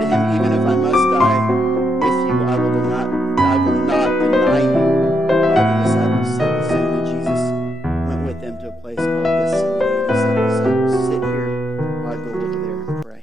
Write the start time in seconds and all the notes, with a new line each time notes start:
Already playing: A3 F#4 E5
0.12 A2 F#5
0.40 F#3 C4 F#4
0.67 F#3 C4 F#4
0.93 F#3 C4 F#4 D6
1.20 A2 C6
1.48 F#3 C4 F#4
1.76 F#3 C4 F#4
2.02 F#3 C4 F#4 B5
2.29 B2
2.56 F#3 B3 D#4
2.84 F#3 B3 D#4
3.11 F#3 B3 D#4
3.38 F#2 B5
3.66 F#3 B3 D#4
3.92 F#3 B3 D#4 D#5
4.05 B4
4.20 F#3 B3 D#4
4.33 C5
4.47 C3 D5
4.74 E3 G3 E4
5.02 E3 G3 E4
5.29 E3 G3 E4 C5
5.43 E5
5.56 A2 F#5
5.85 E3 C4 F#4
6.12 B2
6.40 D#3 B3 A4 D#5
6.69 E3 B3 G4 D#5
7.26 B2 E5
7.84 E2
8.97 E3 B3 B4
9.25 E5
9.53 G3 D5
9.81 C5
10.09 A2 C4 B4
10.37 A4
10.65 C3 G4
10.93 F#4
11.22 B2 B3 B4
11.79 D#3
12.33 F#3
12.88 D#3